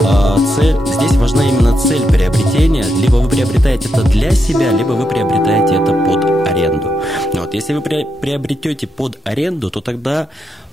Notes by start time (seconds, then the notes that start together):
Already playing: A2 C#4 F#4 A4 C#5 B5 E6
0.00 A4, mid tom
0.12 C#4, kick, shaker
0.25 E5
0.37 C#4, shaker
0.49 shaker
0.62 E4, kick, shaker
0.74 A4
0.86 C#4, shaker
0.99 E5, shaker
1.10 C#4, kick, shaker
1.35 E4, mid tom, shaker
1.48 A4, shaker
1.60 C#4, kick, shaker
1.72 E5
1.84 C#4, shaker
1.97 shaker
2.09 E4, kick, shaker
2.22 A4
2.33 C#4, mid tom, shaker
2.46 E5, shaker
2.58 C#4, kick, shaker
2.83 E4, shaker
2.95 A4, shaker
3.07 C#4, kick, shaker
3.20 E5
3.31 C#4, mid tom, shaker
3.45 shaker
3.57 E4, kick, shaker
3.69 A4
3.81 C#4, shaker
3.94 E5, mid tom, shaker
4.06 C#4, kick, shaker
4.30 E3 E4 G4 B4 G5, kick, crash, shaker
4.38 D4
4.44 shaker
4.70 G4
4.77 B4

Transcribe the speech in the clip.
а, цель, здесь важна именно цель приобретения. Либо вы приобретаете это для себя, либо вы приобретаете это под аренду. Вот, если вы приобретете под аренду, то тогда